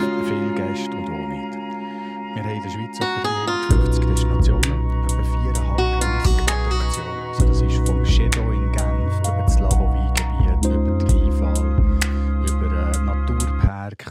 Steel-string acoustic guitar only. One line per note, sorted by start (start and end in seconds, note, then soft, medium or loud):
0.00 1.13 F4 medium
3.01 3.23 F#4 medium
3.24 3.46 G#4 medium
3.47 4.82 F4 medium
5.78 6.00 F#4 medium
6.01 6.24 F4 medium
6.24 6.46 F#4 medium
6.47 6.71 G#4 medium
6.71 8.05 F#4 medium